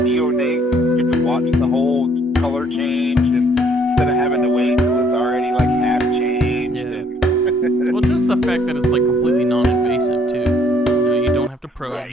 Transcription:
Already playing: steel tongue drum G3 F#4
0.32 bansuri B4
0.72 steel tongue drum E3 B3, cajon bass, cajon slap
1.13 steel tongue drum E4, cajon slap
1.53 steel tongue drum B3, cajon bass
2.35 steel tongue drum E4, cajon bass, cajon slap
2.75 steel tongue drum B3
3.15 steel tongue drum B3, cajon bass
3.57 bansuri F#5, cajon slap
3.97 steel tongue drum F#4, cajon bass
4.38 steel tongue drum B3, bansuri D5, cajon slap
4.78 steel tongue drum F#4, bansuri E5, cajon bass, cajon slap
5.20 bansuri F#5
5.59 steel tongue drum B3 D4, cajon bass
6.00 steel tongue drum F#4, cajon slap
6.41 steel tongue drum D4, cajon bass
6.82 cajon slap
7.22 steel tongue drum F#4, cajon bass, cajon slap
7.62 steel tongue drum B3
8.03 steel tongue drum G3 B3, cajon bass
8.43 bansuri B4, cajon slap
8.84 steel tongue drum F#4, cajon bass
9.23 steel tongue drum B3, bansuri D5, cajon slap
9.64 steel tongue drum F#4, bansuri F#5, cajon bass, cajon slap
9.85 bansuri E5
10.04 bansuri D5
10.45 steel tongue drum B3 D4, cajon bass, cajon slap
10.68 cajon slap
10.86 steel tongue drum F#4, cajon slap
11.27 steel tongue drum D4, cajon bass, cajon slap

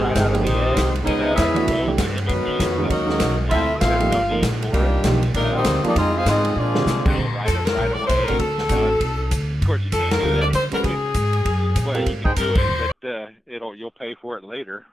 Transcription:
Already playing: upright bass G#1, trombone section C3 D#3 G#3, saxophone section D#3 C4 G4 G#4
0.15 upright bass G1, kick, snare, hi-hat pedal, ride
0.33 grand piano F3 A#3 D#4 G4, ride
0.41 upright bass A#1, trombone section D#3 C4 G4, saxophone section G#3 D#4 G4 C5
0.46 kick, ride
0.77 upright bass C2, kick, snare, hi-hat pedal, ride
0.95 ride
1.03 upright bass C#2, trombone section G#3 B3 D#4, saxophone section C#4 G#4 B4 D#5
1.07 kick, ride
1.35 upright bass E2, trombone section G#3 B3 E4, saxophone section C#4 G#4 B4 E5, kick, snare, hi-hat pedal, ride
1.54 grand piano E3 A3 D4 F#4, ride
1.67 upright bass C2, kick, ride
1.86 grand piano E3 A3 D4 G4
1.98 upright bass G2, kick, snare, hi-hat pedal, ride
2.18 ride
2.27 upright bass F#2, trombone section D#3 B3, saxophone section C#4 D#4 F#4 B4, kick, ride
2.31 trombone section F#4
2.47 muted upright bass stroke
2.59 upright bass F2, kick, snare, hi-hat pedal, ride
2.78 grand piano D#3 G#3 C#4 F#4
2.87 upright bass D#2, trombone section F#3 A#3 D#4, saxophone section C#4 F#4 A#4 D#5, kick, ride
3.07 grand piano D#3 G#3 C#4 D#4, snare
3.20 upright bass B1, kick, snare, hi-hat pedal, ride
3.48 upright bass D2, trombone section A3 C4 E4, saxophone section C4 F4 A4 E5, kick, ride
3.77 saxophone section C4 A4 E5 F5
3.81 upright bass A1, trombone section A3 C4 F4, kick, snare, hi-hat pedal, ride
4.00 grand piano F3 A#3 D#4 G4, ride
4.12 upright bass G1, kick, ride
4.30 grand piano F3 A#3 D#4 A#4
4.42 upright bass A#1, kick, snare, hi-hat pedal, ride
4.62 ride
4.73 upright bass C2, trombone section A#2 D#3 G3, saxophone section D#3 A#3 D4 G4, kick, ride
5.03 upright bass B1, grand piano F3 A#3 D#4 G4, kick, snare, hi-hat pedal, ride
5.23 ride
5.34 upright bass A#1, trombone section D#3 G3 A#3, saxophone section G3 D4 D#4 A#4, kick, ride
5.51 trombone section D#3 G3 C4
5.56 saxophone section A#3 D#4 G4 C5
5.64 upright bass D2, kick, snare, hi-hat pedal, ride
5.83 grand piano F3 A#3 D#4 F4, trombone section G3 A#3 D4, muted upright bass stroke, ride
5.87 saxophone section A#3 D#4 G4 D5
5.96 upright bass F2, trombone section G#3 C4 D#4, saxophone section C4 F4 G#4 D#5, kick, ride
6.15 trombone section G#3 C4 F4, saxophone section D#4 G#4 C5 F5
6.25 upright bass G#2, trombone section G#3 C4 D#4, saxophone section C4 F4 G#4 D#5, kick, snare, hi-hat pedal, ride
6.45 ride
6.56 upright bass A#2, trombone section F3 G#3 D4, saxophone section A#3 F4 G#4 D5
6.74 grand piano D3 G3 C4 F4, snare
6.85 upright bass C3, snare, hi-hat pedal
7.05 grand piano D3 G3 C4 G4, kick, crash
7.17 upright bass A#2, kick
7.46 upright bass F2, saxophone section A4, kick, hi-hat pedal, ride
7.65 saxophone section A#4, snare, ride
7.77 upright bass A#1
7.94 saxophone section D5, muted upright bass stroke
8.07 upright bass C2, saxophone section C5, kick, hi-hat pedal, ride
8.18 upright bass A#1
8.25 grand piano A3 C4 D4, saxophone section A#4, ride
8.29 upright bass A1, grand piano F#4
8.38 upright bass D2, saxophone section A4, kick, ride
8.58 snare
8.69 upright bass A1, grand piano A3 C4 D4 F#4, kick, hi-hat pedal, ride
9.01 upright bass C2, kick, ride
9.31 upright bass D2, kick, hi-hat pedal, ride
9.61 upright bass G2, kick, ride
9.92 upright bass F2, saxophone section A4, kick, hi-hat pedal, ride
10.11 saxophone section A#4, snare, ride
10.22 upright bass D2, grand piano G3 C4 F4 A#4
10.42 saxophone section D5
10.53 upright bass D3, saxophone section C5, kick, hi-hat pedal, ride
10.71 grand piano G#3 C#4 F#4 B4, saxophone section A#4, muted upright bass stroke, ride
10.83 upright bass C#3, saxophone section G#4, kick, ride
11.14 upright bass G#2, kick, hi-hat pedal, ride
11.33 ride
11.45 upright bass F#2, kick, ride
11.75 upright bass A#2, kick, hi-hat pedal, ride
11.94 grand piano G3 C4 F4 A#4, ride
12.06 upright bass G#2, kick, ride
12.24 trumpet section D#4 G#4 C5 G5, kick
12.36 upright bass G2, saxophone section A#4, kick, hi-hat pedal, ride
12.55 saxophone section C5, kick, crash
12.68 upright bass D#2

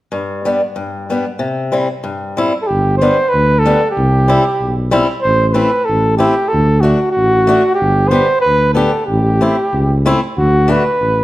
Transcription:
0.12 steel-string acoustic guitar G2
0.45 steel-string acoustic guitar G3 B3 D4
0.76 steel-string acoustic guitar G2
1.10 steel-string acoustic guitar G3 B3 D4
1.39 steel-string acoustic guitar C3
1.72 steel-string acoustic guitar G3 C4 E4
2.04 steel-string acoustic guitar G2
2.37 steel-string acoustic guitar G3 C4 E4
2.62 flugelhorn A4
2.67 tuba G1, flugelhorn G4
2.98 steel-string acoustic guitar G3, flugelhorn C5
3.02 steel-string acoustic guitar B3 D4
3.29 flugelhorn B4
3.33 tuba D2
3.59 flugelhorn A4
3.65 steel-string acoustic guitar G3 B3 D4
3.91 flugelhorn G4
3.97 tuba C2
4.28 steel-string acoustic guitar G3 C4 E4
4.61 tuba B1
4.91 steel-string acoustic guitar G3 C4 E4
5.22 tuba A1, flugelhorn C5
5.49 flugelhorn C5
5.53 steel-string acoustic guitar A3 C4 E4, flugelhorn B4
5.85 flugelhorn A4
5.89 tuba A1
6.17 steel-string acoustic guitar A3 C4 E4, flugelhorn G4
6.48 flugelhorn A4
6.53 tuba D2
6.81 steel-string acoustic guitar A3 D4 F#4, flugelhorn F#4
7.11 flugelhorn F#4
7.17 tuba A1
7.47 steel-string acoustic guitar A3 D4 F#4
7.75 flugelhorn G4
7.81 tuba G1
8.08 steel-string acoustic guitar B3, flugelhorn C5
8.13 steel-string acoustic guitar D4 G4
8.41 flugelhorn B4
8.46 tuba D2
8.74 steel-string acoustic guitar B3 D4 G4, flugelhorn A4
9.06 tuba A1, flugelhorn G4
9.41 steel-string acoustic guitar A3 C4 E4
9.73 tuba C#2
10.06 steel-string acoustic guitar A3 C4 E4
10.37 tuba D2, flugelhorn F#4
10.68 steel-string acoustic guitar A3 D4 F#4, flugelhorn B4
11.01 tuba A1

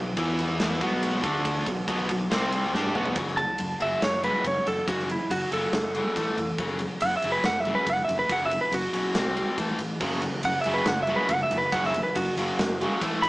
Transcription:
Already playing: picked electric bass B1, overdriven electric guitar B2 F#3
0.17 picked electric bass E2, overdriven electric guitar E3 B3 E4, kick, ride
0.39 ride
0.60 snare, ride
0.81 picked electric bass B1, overdriven electric guitar B2 F#3 B3, kick, ride
1.03 ride
1.24 picked electric bass D2, overdriven electric guitar D3 A3 D4, kick, ride
1.45 kick, ride
1.66 picked electric bass B1, overdriven electric guitar B2 F#3, kick, ride
1.88 picked electric bass B1, overdriven electric guitar B2 F#3 B3, kick, ride
2.09 picked electric bass B1, overdriven electric guitar B2 F#3, kick, ride
2.31 picked electric bass C2, overdriven electric guitar C3 G3 C4, snare, ride
2.52 ride
2.73 picked electric bass G2, overdriven electric guitar G3 D4 G4, snare
2.84 high tom
2.95 picked electric bass B1, overdriven electric guitar B2 F#3 B3, mid tom
3.06 floor tom
3.16 picked electric bass F#1, overdriven electric guitar F#2 C#3 F#3, kick, ride
3.28 snare
3.37 overdriven electric guitar F#2 C#3, lead electric guitar A5, ride
3.58 picked electric bass F#1, overdriven electric guitar F#2 C#3, ride
3.80 picked electric bass F#1, overdriven electric guitar F#2 C#3 F#3, lead electric guitar E5, ride
4.02 picked electric bass F#1, overdriven electric guitar F#2 C#3, lead electric guitar C#5, snare, ride
4.23 overdriven electric guitar F#2 C#3 F#3, lead electric guitar B4, ride
4.45 picked electric bass F#1, overdriven electric guitar F#2 C#3, lead electric guitar C#5, kick, ride
4.66 picked electric bass F#1, overdriven electric guitar F#2 C#3, lead electric guitar A4, ride
4.87 picked electric bass F#1, overdriven electric guitar F#2 C#3 F#3, lead electric guitar F#4, kick, ride
4.99 snare
5.09 overdriven electric guitar F#2 C#3, lead electric guitar E4, ride
5.30 picked electric bass F#1, overdriven electric guitar F#2 C#3, lead electric guitar F#4, ride
5.52 picked electric bass F#1, overdriven electric guitar F#2 C#3 F#3, lead electric guitar A4, ride
5.73 picked electric bass F#1, overdriven electric guitar F#2 C#3, snare, ride
5.95 overdriven electric guitar F#2 C#3 F#3, ride
6.16 picked electric bass A1, overdriven electric guitar A2 E3 A3, kick, ride
6.37 picked electric bass F1, overdriven electric guitar A2 E3, ride
6.58 picked electric bass F#1, overdriven electric guitar F#2 C#3 F#3, kick, ride
6.79 overdriven electric guitar F#2 C#3, ride
7.00 picked electric bass F#1, overdriven electric guitar F#2 C#3, lead electric guitar F#5, ride
7.17 lead electric guitar E5
7.22 picked electric bass F#1, overdriven electric guitar F#2 C#3 F#3, ride
7.32 lead electric guitar B4
7.44 picked electric bass F#1, overdriven electric guitar F#2 C#3, lead electric guitar F#5, snare, ride
7.60 lead electric guitar E5
7.65 overdriven electric guitar F#2 C#3 F#3, ride
7.75 lead electric guitar B4
7.87 picked electric bass F#1, overdriven electric guitar F#2 C#3, lead electric guitar F#5, kick, ride
8.05 lead electric guitar E5
8.09 picked electric bass F#1, overdriven electric guitar F#2 C#3, ride
8.19 lead electric guitar B4
8.29 picked electric bass F#1, overdriven electric guitar F#2 C#3 F#3, lead electric guitar F#5, kick, ride
8.46 lead electric guitar E5
8.51 overdriven electric guitar F#2 C#3, ride
8.61 lead electric guitar B4
8.72 picked electric bass F#1, overdriven electric guitar F#2 C#3, lead electric guitar F#4, ride
8.93 picked electric bass B1, overdriven electric guitar F#2 C#3 F#3, ride
9.14 picked electric bass C2, overdriven electric guitar C3 G3 C4, snare, ride
9.36 overdriven electric guitar C3 G3 C4, ride
9.57 picked electric bass A1, overdriven electric guitar A2 E3 A3, kick, ride
9.79 picked electric bass A1, overdriven electric guitar A2 E3, ride
10.00 picked electric bass F#1, overdriven electric guitar F#2 C#3 F#3, kick, crash
10.22 overdriven electric guitar F#2 C#3, ride
10.43 picked electric bass F#1, overdriven electric guitar F#2 C#3, lead electric guitar F#5, ride
10.61 lead electric guitar E5, ride
10.65 picked electric bass F#1, overdriven electric guitar F#2 C#3 F#3
10.74 lead electric guitar B4
10.86 picked electric bass F#1, overdriven electric guitar F#2 C#3, lead electric guitar F#5, snare, ride
11.03 lead electric guitar E5
11.07 overdriven electric guitar F#2 C#3 F#3, ride
11.16 lead electric guitar B4
11.28 picked electric bass F#1, overdriven electric guitar F#2 C#3, lead electric guitar F#5, kick, ride
11.43 lead electric guitar E5
11.51 picked electric bass F#1, overdriven electric guitar F#2 C#3, ride
11.58 lead electric guitar B4
11.72 picked electric bass F#1, overdriven electric guitar F#2 C#3 F#3, lead electric guitar F#5, kick, ride
11.83 lead electric guitar E5, snare
11.94 overdriven electric guitar F#2 C#3, ride
12.03 lead electric guitar B4
12.15 picked electric bass F#1, overdriven electric guitar F#2 C#3, lead electric guitar F#4, ride
12.37 picked electric bass F#1, overdriven electric guitar F#2 C#3 F#3, ride
12.58 picked electric bass F#1, overdriven electric guitar F#2 C#3, snare, ride
12.81 overdriven electric guitar F#2 C#3 F#3, ride
13.01 picked electric bass A1, overdriven electric guitar A2 E3 A3, kick, ride
13.22 picked electric bass G#1, overdriven electric guitar A2, lead electric guitar B5, ride

